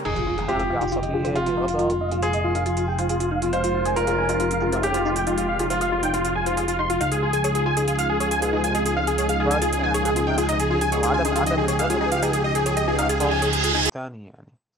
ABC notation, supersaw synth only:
X:1
M:4/4
L:1/16
Q:1/4=138
K:Fm
V:1 name="Supersaw synth"
e F F g F F g F F e F F f F F f | F F e F F e F f F F g F F F f F | f F F a F F a F F f F F g F F g | F F f F F f F g F F a F F F c' F |
f A A a A A a A A f A A a A A a | A A f A A f A a A A a A A A g A | e A A a A A a A A e A A f A A f | A A e A A e A f A A a A A A a A |]